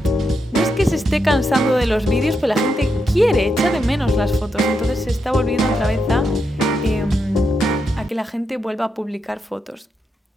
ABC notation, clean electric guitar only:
X:1
M:4/4
L:1/8
Q:1/4=119
K:Ablyd
V:1 name="Clean electric guitar"
z2 [B,EG_d] z3 [B,EGd] z | z2 [A,EGc] z3 [A,EGc] z | z2 [A,EGc] z3 [A,EGc] z | z2 [G,DFB] z3 [G,DFB] z |]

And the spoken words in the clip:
No es que se esté cansando de los vídeos, pero la gente quiere, echa de menos las fotos. Entonces se está volviendo otra vez a Em, a que la gente vuelva a publicar fotos.